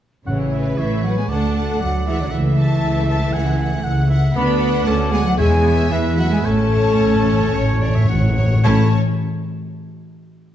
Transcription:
0.26 double bass section A1, timpani A2, cello section C#3, viola section E3, french horn section C#4, flute C#5, violin section C#5, oboe F#5
0.52 violin section B4, oboe E5
0.77 double bass section A1, cello section E3, viola section A3, french horn section E4, oboe C#5, flute E5, violin section E5
1.04 cello section F#3, viola section A3, french horn section F#4, violin section B4 F#5, flute F#5
1.17 cello section G#3, viola section B3, french horn section G#4, flute G#5, violin section G#5
1.29 double bass section D2, cello section A3, viola section D4, french horn section A4, oboe D5, violin section F#5 A5, flute A5
1.57 violin section F#5
1.80 double bass section D2, cello section F#3, viola section A3, french horn section F#4, oboe D5, flute F#5, violin section F#5
2.07 cello section E3, viola section G#3, french horn section E4, flute E5, violin section E5 F#5
2.19 cello section D3, viola section F#3, french horn section D4, flute D5, violin section D5
2.31 double bass section C#2, cello section E3, viola section A3, french horn section E4, oboe E5, flute E5, violin section E5
2.58 violin section A5
2.83 double bass section C#2
3.09 violin section A5
3.33 double bass section C#2, violin section F#5, oboe G#5
3.60 violin section F#5
3.84 double bass section C#2, oboe F#5
4.10 oboe E5, violin section F#5
4.35 double bass section D2, cello section B3, viola section D4, french horn section B4, oboe D5, violin section B5, flute B5
4.61 violin section F#5
4.86 double bass section D2, cello section A3, viola section C#4, french horn section A4, oboe D5, violin section A5, flute A5
5.12 cello section G#3, viola section B3, french horn section G#4, violin section F#5 G#5, flute G#5
5.25 cello section F#3, viola section A3, french horn section F#4, violin section F#5, flute F#5
5.37 timpani E2, double bass section E2, cello section G#3, viola section B3, french horn section G#4, oboe C#5, violin section E5 G#5, flute G#5
5.65 violin section E5
5.91 double bass section E2, cello section E3, viola section G#3, french horn section E4, oboe B4, violin section E5, flute E5
6.17 cello section F#3, viola section A3, french horn section F#4, violin section E5 F#5, flute F#5
6.31 cello section G#3, viola section B3, french horn section G#4, violin section G#5, flute G#5
6.43 double bass section A1, timpani A2, cello section A3, viola section C#4, french horn section A4, oboe C#5, violin section A5, flute A5
6.53 timpani A2
6.69 timpani A2, violin section C#5
6.76 timpani A2
6.85 timpani A2
6.93 timpani A2
6.98 double bass section A1, timpani A2, clarinet A4
7.15 timpani A2
7.24 timpani A2, violin section C#5
7.33 timpani A2
7.40 timpani A2
7.48 timpani A2
7.53 double bass section A1, timpani A2, clarinet C#5
7.64 timpani A2
7.71 timpani A2
7.79 timpani A2, violin section C#5, clarinet D5
7.88 timpani A2
7.95 timpani A2, clarinet E5
8.05 timpani A2
8.09 double bass section A1, clarinet F#5
8.13 timpani A2
8.21 timpani A2
8.29 timpani A2
8.37 timpani A2, violin section C#5
8.46 timpani A2
8.54 timpani A2
8.64 double bass section A1, timpani A2, cello section A3, viola section C#4, clarinet E4, french horn section A4, violin section C#5 A5, oboe C#5, flute A5

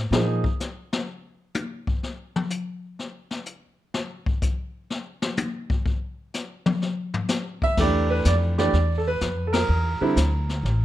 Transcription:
Already playing: upright bass A2
0.11 upright bass A#2, grand piano F3 A#3 D#4 G#4, snare
0.44 kick
0.60 snare, hi-hat pedal
0.93 snare
1.55 hi-hat pedal, high tom
1.87 kick
2.03 snare
2.36 mid tom
2.50 hi-hat pedal
2.99 snare
3.31 snare
3.46 hi-hat pedal
3.94 snare
4.26 kick
4.42 kick, hi-hat pedal
4.90 snare
5.22 snare
5.37 hi-hat pedal, high tom
5.70 kick
5.86 kick
6.34 snare, hi-hat pedal
6.66 mid tom
6.82 snare
7.14 floor tom
7.29 snare, hi-hat pedal
7.62 grand piano E5, kick
7.77 upright bass E2, grand piano E3 A3 D4 G4 D5, brush sweep, kick, snare, crash
8.10 grand piano B4
8.25 upright bass F2, grand piano D5, snare, hi-hat pedal
8.58 grand piano E3 A3 D4 G4 D5, snare
8.73 upright bass E2, brush sweep, snare
8.98 grand piano A4
9.08 grand piano B4
9.21 upright bass F2, snare, hi-hat pedal
9.47 grand piano A4
9.53 grand piano A#4, snare, ride
9.69 upright bass E2, brush sweep
10.01 grand piano D3 G3 C4 E4, muted upright bass stroke
10.16 upright bass D2, snare, hi-hat pedal
10.49 snare
10.63 upright bass A1, brush sweep, snare

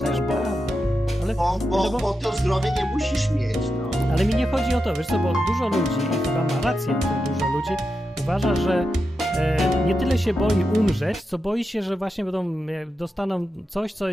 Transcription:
Already playing: upright bass C#2, grand piano G#3 C4 D#4 F4
0.05 grand piano G#4 F5, closed hi-hat
0.30 grand piano G#3 C4 D#4 F#4 D#5 F5, open hi-hat
0.45 open hi-hat
0.68 upright bass D2, grand piano F4 C#5, kick, ride
0.82 upright bass G#1
1.07 snare
1.21 open hi-hat
1.60 grand piano G#3 C4 D#4 F4, closed hi-hat
1.85 open hi-hat
1.98 upright bass A#1, ride
2.23 grand piano F5, ride
2.37 upright bass C2, hi-hat pedal, ride
2.63 grand piano F#5, ride
2.76 upright bass C#2, grand piano G#5, ride
3.01 grand piano C5 D#5
3.14 upright bass G#1, ride
3.54 upright bass A#1, grand piano A#3 C4 D#4 F#4, ride
3.92 upright bass C2, grand piano F5, hi-hat pedal, ride
4.17 snare, ride
4.31 upright bass C#2, grand piano C5 D#5, ride
4.56 grand piano C5 F5, snare
4.69 upright bass D#2, hi-hat pedal, ride
4.95 ride
5.08 upright bass F#2, grand piano G#3 C4 D#4 F4 G#5, ride
5.35 grand piano A5 C6
5.47 upright bass F2, ride
5.72 grand piano A3 C4 C#4 D#4, snare
5.85 upright bass A2, ride
5.98 snare
6.10 grand piano A3 C4 D#4 F4, snare
6.24 upright bass C3, grand piano F5, hi-hat pedal, ride
6.49 snare, ride
6.62 upright bass A#2, grand piano D#5, ride
6.67 grand piano G#4
6.88 grand piano G#3 C4 C#4 D#4 F5
7.01 upright bass F2, grand piano G#5, hi-hat pedal, ride
7.25 ride
7.39 upright bass C#2, grand piano A#5, ride
7.67 grand piano D5 G#5
7.78 upright bass A#1, ride
8.17 upright bass C2, hi-hat pedal, ride
8.42 grand piano G#3 C4 D4 F4, ride
8.56 upright bass D2, ride
8.80 muted upright bass stroke
8.94 upright bass D#2, ride
9.19 grand piano F5, snare, ride
9.33 upright bass C2, hi-hat pedal
9.58 grand piano F#3 G#3 C#4 F4 F#5, snare, ride
9.72 upright bass C#2, grand piano C#5 F5, ride
10.10 upright bass F2, ride
10.24 upright bass D#2
10.35 upright bass C2, grand piano F#3 A3 C4 D#4
10.49 upright bass F#2, hi-hat pedal, ride
10.75 ride
10.87 upright bass G#2, ride
11.13 muted upright bass stroke, snare

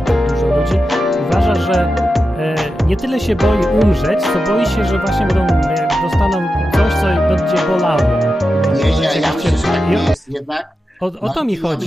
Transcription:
Already playing: analog synth pad F3 F4
0.06 analog synth bass A#1, analog synth pad D3 A#3, grand piano A#3 C4 D4 F4, soft synth lead A#4, kick, closed hi-hat
0.10 grand piano G#4
0.29 closed hi-hat
0.50 soft synth lead D5
0.71 kick, closed hi-hat
0.89 grand piano A#3 C4 C#4 F4, soft synth lead D5, clap, closed hi-hat
0.94 grand piano G4
0.98 grand piano D4
1.13 closed hi-hat
1.32 analog synth bass F2, soft synth lead F5, kick, closed hi-hat
1.55 cross-stick, closed hi-hat
1.74 analog synth bass D2, closed hi-hat
1.97 cross-stick, closed hi-hat
2.15 analog synth bass A#1, kick, closed hi-hat
2.57 analog synth bass A#1, clap, closed hi-hat
2.79 analog synth bass A#1, kick, closed hi-hat
2.99 closed hi-hat, open hi-hat
3.21 analog synth bass E1, closed hi-hat
3.39 analog synth bass F1, analog synth pad D#3 C4, grand piano C4 D#4 F4 G4, soft synth lead C5, kick, closed hi-hat
3.44 grand piano G#4
3.62 closed hi-hat
3.78 soft synth lead D5, kick
3.84 soft synth lead D#5
4.05 closed hi-hat
4.22 grand piano G3 C4 D#4 F4, soft synth lead D#5, clap, closed hi-hat
4.27 grand piano A#4
4.46 closed hi-hat
4.66 analog synth bass C2, soft synth lead F5, closed hi-hat
4.88 closed hi-hat
5.07 analog synth bass G#1, soft synth lead G5, closed hi-hat
5.30 kick, cross-stick, closed hi-hat
5.49 analog synth bass F1, soft synth lead F5, kick, closed hi-hat
5.63 closed hi-hat
5.77 closed hi-hat
5.90 analog synth bass F1, soft synth lead A#5, clap, closed hi-hat
6.13 analog synth bass F1, kick, closed hi-hat
6.32 soft synth lead G#5, closed hi-hat
6.54 analog synth bass D2
6.72 analog synth bass D#2, grand piano G3 C#4 D#4 F4, analog synth pad G3 A#3 C#4 G4, soft synth lead G5, kick, closed hi-hat
6.77 grand piano A#4
6.96 closed hi-hat
7.17 soft synth lead D#5
7.38 closed hi-hat
7.55 grand piano G3 C#4 D#4 F4, clap, closed hi-hat
7.60 grand piano A#4
7.79 closed hi-hat
7.94 soft synth lead D5
7.98 analog synth bass A#2, soft synth lead D#5, kick, closed hi-hat
8.21 closed hi-hat
8.40 analog synth bass G2, soft synth lead C#5, closed hi-hat
8.64 cross-stick, closed hi-hat
8.82 analog synth bass D#2, kick, closed hi-hat
8.96 closed hi-hat
9.10 closed hi-hat
9.24 analog synth bass D#2, clap, closed hi-hat
9.46 analog synth bass D#2, kick, closed hi-hat
9.64 analog synth bass F2, analog synth pad F3 C4 F4, grand piano C4 D#4 F4 G4, closed hi-hat
9.69 grand piano G#4
10.07 soft synth lead D#5, kick, closed hi-hat

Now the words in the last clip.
te dużo ludzi, uważa, że e, nie tyle się boi umrzeć, co boi się, że właśnie będą, dostaną coś, co będzie bolało. Nie, nie ja, ja myślę, że tak nie jest jednak o, o to mi chodzi.